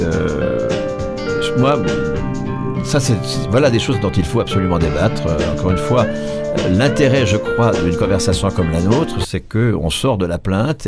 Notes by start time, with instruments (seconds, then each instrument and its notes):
Already playing: steel-string acoustic guitar A#2 D3 G3 A#3 D4
0.00 shaker
0.12 steel-string acoustic guitar A#2 G3, shaker
0.28 shaker
0.41 steel-string acoustic guitar G3 A#3, electric slide guitar C5
0.59 shaker
0.70 steel-string acoustic guitar D4 G4, snare, shaker
0.88 shaker
0.99 steel-string acoustic guitar A#3 C4, kick, shaker
1.17 steel-string acoustic guitar D4, shaker
1.26 steel-string acoustic guitar D3 G3, electric slide guitar A#4, shaker
1.46 shaker
1.58 steel-string acoustic guitar A#3 G4, shaker
1.75 shaker
1.84 steel-string acoustic guitar D4, electric slide guitar A#4, snare, shaker
1.89 steel-string acoustic guitar D4
2.04 shaker
2.14 steel-string acoustic guitar C3 G3, electric slide guitar G4, kick, shaker
2.34 shaker
2.45 steel-string acoustic guitar C3 G3
2.75 steel-string acoustic guitar G3 C4
3.04 steel-string acoustic guitar E4 G4
3.34 steel-string acoustic guitar C4
3.63 steel-string acoustic guitar E3 G3
3.93 steel-string acoustic guitar C4 G4, electric slide guitar G4
4.21 steel-string acoustic guitar C4 E4
4.51 steel-string acoustic guitar G3 C4, electric slide guitar A4
4.80 steel-string acoustic guitar D3 F3, kick, crash
4.98 shaker
5.10 steel-string acoustic guitar A3 D4
5.27 shaker
5.38 steel-string acoustic guitar F3 A3, snare, shaker
5.57 shaker
5.69 steel-string acoustic guitar D4 E4, electric slide guitar A4, kick
5.86 shaker
5.98 steel-string acoustic guitar F3 A3, electric slide guitar D5, shaker
6.15 shaker
6.27 steel-string acoustic guitar A3 D4, shaker
6.44 shaker
6.56 steel-string acoustic guitar F3 E4, snare, shaker
6.74 shaker
6.85 steel-string acoustic guitar A3, electric slide guitar C5, shaker
7.03 shaker
7.15 steel-string acoustic guitar A#2 F3, shaker
7.32 shaker
7.45 steel-string acoustic guitar C4, electric slide guitar A#4
7.62 shaker
7.73 steel-string acoustic guitar F3 A#3, snare, shaker
7.91 shaker
8.03 steel-string acoustic guitar C4 D4, kick
8.21 shaker
8.32 steel-string acoustic guitar F3 A#3, kick, shaker
8.50 shaker
8.58 steel-string acoustic guitar C4, electric slide guitar G4 A4
8.63 steel-string acoustic guitar C4
8.79 shaker
8.90 steel-string acoustic guitar F3 F4, snare, shaker
9.08 shaker
9.21 steel-string acoustic guitar G3, electric slide guitar A4, kick